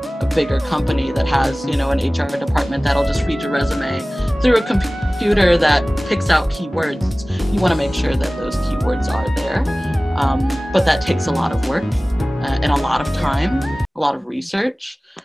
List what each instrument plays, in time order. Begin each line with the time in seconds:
Already playing: analog synth pad C#3 E3 G#3 B3 C#4, grand piano E3 B3 C#4 E4
0.03 analog synth lead E5, snare, closed hi-hat
0.21 analog synth bass C#2, kick, closed hi-hat
0.31 analog synth bass C#2, analog synth lead D#5, snare, clap, closed hi-hat
0.49 analog synth bass C#2, kick
0.60 analog synth lead B4, open hi-hat
0.78 analog synth bass B1, closed hi-hat
0.87 analog synth bass C#2, grand piano B3 C#4 D#4 E4, analog synth lead B4, kick, closed hi-hat
1.16 kick, closed hi-hat
1.34 analog synth bass C#2, kick, closed hi-hat
1.44 analog synth bass C#3, snare, clap, closed hi-hat
1.64 analog synth bass C#3
1.73 kick, open hi-hat
1.91 analog synth bass C#2, closed hi-hat
2.01 analog synth bass E2, closed hi-hat
2.29 snare, closed hi-hat
2.47 analog synth bass C#2, kick, closed hi-hat
2.58 analog synth bass C#2, snare, clap, closed hi-hat
2.77 analog synth bass C#2
2.86 analog synth lead E5, kick, open hi-hat
3.05 analog synth bass E1, closed hi-hat
3.14 analog synth bass F#1, grand piano E3 G#3 A#3 F#4, analog synth pad F#3 G#3 A#3 E4, kick, closed hi-hat
3.43 closed hi-hat
3.61 analog synth bass F#1, kick, closed hi-hat
3.71 analog synth bass F#2, snare, clap, closed hi-hat
3.90 analog synth bass F#2
4.00 analog synth lead D#5, open hi-hat
4.18 analog synth bass F#1, closed hi-hat
4.28 analog synth bass G#1, analog synth lead C#5, kick, closed hi-hat
4.56 analog synth lead F#5, snare, closed hi-hat
4.74 analog synth bass F#1, kick, closed hi-hat
4.84 analog synth bass F#1, snare, clap, closed hi-hat
5.02 analog synth bass F#1, kick
5.13 open hi-hat
5.31 analog synth bass E1, analog synth lead D#5, closed hi-hat
5.40 analog synth bass F#1, grand piano E3 G#3 A#3 F#4, analog synth lead C#5, kick, closed hi-hat
5.59 snare
5.69 kick, closed hi-hat
5.87 analog synth bass F#1, kick, closed hi-hat
5.98 analog synth bass F#2, snare, clap, closed hi-hat
6.16 analog synth bass F#2
6.26 kick, open hi-hat
6.44 analog synth bass F#1, closed hi-hat
6.54 closed hi-hat
6.73 analog synth bass F#2
6.83 snare, closed hi-hat
7.01 analog synth bass F#2, kick, closed hi-hat
7.11 kick, closed hi-hat
7.29 analog synth bass F#2
7.39 analog synth bass F#1, grand piano E3 G#3 A#3 F#4, snare, open hi-hat
7.58 analog synth bass A#1, snare, closed hi-hat
7.66 analog synth bass B1, grand piano D#3 B3 C#4 G#4, analog synth pad D#3 G#3 B3 C#4 F#4, kick, closed hi-hat, crash
7.96 analog synth bass B1, closed hi-hat
8.14 kick, closed hi-hat
8.24 analog synth lead D#5, snare, clap, closed hi-hat
8.43 analog synth bass F#1
8.52 analog synth bass F#1, open hi-hat
8.71 closed hi-hat
8.81 analog synth bass C#2, analog synth lead F#5, kick, closed hi-hat
8.99 analog synth bass C#2
9.09 analog synth lead A#5, snare, closed hi-hat
9.27 kick, closed hi-hat
9.37 analog synth lead A#5, snare, clap, closed hi-hat
9.55 analog synth bass B1, kick
9.64 analog synth bass E2, grand piano E3 B3 D#4 G#4, analog synth pad E3 G#3 B3 D#4 G#4, analog synth lead G#5, open hi-hat
9.84 analog synth bass D#2, closed hi-hat
9.94 analog synth bass E2, analog synth lead F#5, kick, closed hi-hat
10.22 analog synth bass E2, kick, closed hi-hat
10.40 analog synth lead G#5, kick, closed hi-hat
10.50 snare, clap, closed hi-hat
10.69 analog synth bass B1
10.79 analog synth bass B1, analog synth lead F#5, kick, open hi-hat
10.97 closed hi-hat
11.06 analog synth bass F#2, grand piano F#3 A#3 E4 G#4, analog synth pad F#3 A#3 C#4 E4, closed hi-hat
11.26 analog synth bass E2
11.35 snare, closed hi-hat
11.53 kick, closed hi-hat
11.63 snare, clap, closed hi-hat
11.82 analog synth bass G#2
11.92 analog synth bass G#1, kick, open hi-hat
12.10 analog synth bass A#1, closed hi-hat
12.19 analog synth bass B1, grand piano D#3 B3 C#4 G#4, analog synth pad B3 D#4, kick, closed hi-hat
12.48 analog synth bass B1, closed hi-hat
12.66 kick, closed hi-hat
12.76 analog synth lead D#5, snare, clap, closed hi-hat
12.96 analog synth bass F#1
13.05 analog synth bass F#1, open hi-hat
13.23 closed hi-hat
13.33 analog synth bass C#2, analog synth lead F#5, kick, closed hi-hat
13.52 analog synth bass C#2
13.62 analog synth lead A#5, snare, closed hi-hat
13.80 kick, closed hi-hat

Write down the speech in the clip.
a bigger company that has you know an hr department that'll just feed your resume through a computer that picks out keywords you want to make sure that those keywords are there. Um, but that takes a lot of work uh, and a lot of time a lot of research.